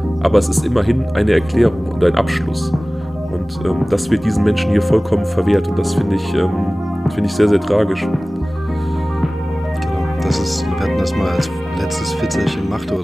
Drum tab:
SD |--o---o-|--o---o-|--o---o-|--o---o-|

SD |--o---o-|--o---o-|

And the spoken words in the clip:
Aber es ist immerhin eine Erklärung und ein Abschluss. Und ähm, das wird diesen Menschen hier vollkommen verwehrt und das finde ich, ähm, find ich sehr, sehr tragisch. Genau, das ist, wir hatten das mal als letztes Fitzelchen Macht oder